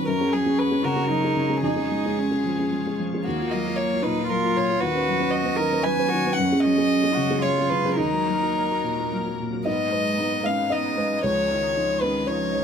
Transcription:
Already playing: felt piano D#3 F#3 C#4 B4, ambient pad F#4
0.06 felt piano F#2, ambient pad G#3 C#5, cello C#4, violin A#4
0.21 felt piano C#4 G#4
0.33 felt piano F#3, violin G#4
0.46 felt piano C#4 G#4
0.59 violin B4
0.71 felt piano C#4 G#4
0.84 felt piano C#3, cello F#4, violin A#4
0.96 felt piano C#4 G#4
1.10 felt piano F#3, cello D#4
1.23 felt piano C#4 G#4
1.37 felt piano C#3
1.49 felt piano C#4 G#4
1.63 felt piano F2, cello D#4, ambient pad F4, violin G#4
1.76 felt piano C#4 G#4
1.91 felt piano G#3
2.05 felt piano C#4 G#4
2.19 cello C#4
2.31 felt piano C#4 G#4
2.45 felt piano F3
2.59 felt piano C#4 G#4
2.72 felt piano G#3
2.86 felt piano C#4 G#4
3.00 felt piano F3
3.14 felt piano C#4 G#4
3.24 felt piano D#2, ambient pad F#3 A#3 F5, cello A#3, violin F#4
3.40 felt piano F4 A#4
3.51 felt piano F#3, violin D#5
3.67 felt piano F4 A#4
3.77 violin C#5
3.93 felt piano F4 A#4
4.03 felt piano A#2, cello D#4, violin B4
4.18 felt piano F4 A#4
4.27 felt piano F#3, cello F4, violin A#4
4.44 felt piano F4 A#4
4.56 felt piano A#2, violin C#5
4.70 felt piano F4 A#4
4.80 felt piano D#2, ambient pad B3 C#5, cello F#4, violin B4
4.95 felt piano C#4 B4
5.08 felt piano F#3
5.20 felt piano C#4 B4
5.31 violin D#5
5.45 felt piano C#4 B4
5.57 felt piano D#3, cello A#4
5.72 felt piano C#4 B4
5.83 felt piano F#3, cello B4, violin G#5
5.99 felt piano C#4 B4
6.09 felt piano D#3, cello F#4
6.26 felt piano C#4 B4
6.33 ambient pad G#3, cello C#4, violin F#5
6.39 felt piano F#2
6.52 felt piano C#4 G#4
6.60 violin D#5
6.65 felt piano F#3
6.78 felt piano C#4 G#4
7.04 felt piano C#4 G#4
7.14 felt piano C#3, cello F#4
7.30 felt piano C#4 G#4
7.42 felt piano F#3, cello F4, violin C#5
7.58 felt piano C#4 G#4
7.70 felt piano C#3, violin B4
7.85 felt piano C#4 G#4
7.98 felt piano D#2, ambient pad A#3 A#4, cello D#4, violin A#4
8.13 felt piano F#4 A#4
8.28 felt piano F#3
8.42 felt piano F#4 A#4
8.71 felt piano F#4 A#4
8.84 felt piano A#2
8.99 felt piano F#4 A#4
9.13 felt piano F#3
9.27 felt piano F#4 A#4
9.40 felt piano A#2
9.52 felt piano F#4 A#4
9.66 felt piano G#2 D#5, ambient pad G#3 D#4 B4, cello B3, violin D#5
9.90 cello G#3, felt piano B4
10.18 cello B3, felt piano D#4
10.43 cello G#3, felt piano C#4 F5, violin F5
10.69 cello B3, felt piano D#4 D#5, violin D#5
10.97 cello G#3, felt piano B4
11.23 felt piano C#2 C#5, cello F3, ambient pad F4 D#5, violin C#5
11.51 cello D#3, felt piano C#5
11.76 cello F3, felt piano D#4
12.01 cello D#3, felt piano C#4 B4, violin B4
12.27 cello F3, felt piano D#4 C#5, violin C#5
12.54 cello D#3, felt piano C#5

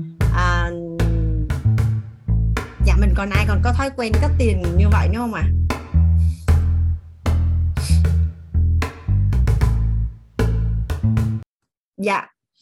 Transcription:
0.20 fingered electric bass A1, cajon bass
1.00 fingered electric bass A1, cajon slap
1.50 cajon bass
1.65 fingered electric bass A2
1.78 cajon bass
2.28 fingered electric bass A1
2.57 cajon slap
2.80 fingered electric bass B1
3.35 fingered electric bass E1, cajon bass
4.11 fingered electric bass E1, cajon slap
4.64 cajon bass, cajon slap
4.76 fingered electric bass E2
4.92 cajon bass
5.41 fingered electric bass E1
5.70 cajon slap
5.94 fingered electric bass E2
6.48 fingered electric bass E1, cajon bass
7.25 fingered electric bass E1, cajon slap
7.77 cajon bass
7.90 fingered electric bass E2
8.05 cajon bass
8.54 fingered electric bass E1
8.82 cajon slap
9.08 fingered electric bass G1
9.33 fingered electric bass B1, cajon slap
9.47 fingered electric bass A1, cajon bass
9.61 fingered electric bass A1, cajon bass
10.39 fingered electric bass A1, cajon slap
10.90 cajon bass, cajon slap
11.03 fingered electric bass A2
11.17 cajon bass

